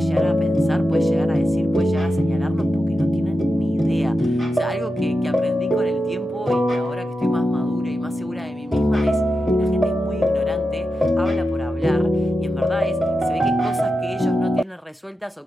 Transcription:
Already playing: F#2 E3 C#4 E5
0.17 A3 C#4 C#5
0.57 E3 C#4
0.93 A3 C#4 B4
1.34 E3 C#4
1.75 F#2 A4
2.17 E3 C#4
2.59 A3 C#4
3.00 E3 C#4
3.40 A3 C#4
3.78 E3 C#4
4.20 B2
4.57 D5
4.96 F#3 B3 D4
5.34 C#5
5.71 A4
6.46 B2 B4 F#5
6.50 B5 D6
7.21 F#3 B3 D4
8.72 D2
9.07 E5
9.47 F#3 A3 F#4
9.82 D5
10.22 C#5
11.01 E2 C#5
11.82 E3 G3 F#4 B4
12.62 C#5
12.82 D5
13.01 E5
13.22 F#5
13.40 B2 G5
13.59 F#5
13.79 E5
14.19 F#3 B3 D4
14.58 D5

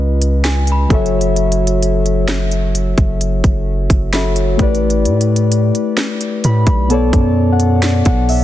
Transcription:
Already playing: C#2 C#3 C#4 F4 B4 D#5
0.22 closed hi-hat
0.44 G#5, snare, closed hi-hat
0.67 closed hi-hat
0.72 B5
0.89 F#1 F#3 F#4 A4, kick, closed hi-hat
0.93 C#5 E5
1.06 closed hi-hat
1.21 closed hi-hat
1.36 closed hi-hat
1.52 closed hi-hat
1.67 closed hi-hat
1.83 closed hi-hat
2.06 closed hi-hat
2.28 snare, closed hi-hat
2.51 closed hi-hat
2.75 closed hi-hat
2.98 F#1, kick, closed hi-hat
3.21 closed hi-hat
3.44 F#1, kick, closed hi-hat
3.90 F#1, kick, closed hi-hat
4.12 F#3 F#4 A4 C#5 E5 B5, snare, closed hi-hat
4.36 closed hi-hat
4.57 A1 A3 E4 G4, kick, closed hi-hat
4.62 B4 D5
4.75 closed hi-hat
4.90 closed hi-hat
5.05 A2, closed hi-hat
5.21 closed hi-hat
5.36 closed hi-hat
5.52 closed hi-hat
5.75 closed hi-hat
5.97 snare, closed hi-hat
6.21 closed hi-hat
6.44 A2 B5, closed hi-hat
6.67 B1, kick, closed hi-hat
6.88 B2 B3 A4 A5, closed hi-hat
6.92 C#5 D5
7.13 F#2, kick, closed hi-hat
7.52 F#5
7.60 closed hi-hat
7.82 D5, snare, closed hi-hat
8.05 B1 F#5, kick, closed hi-hat
8.29 E5, open hi-hat

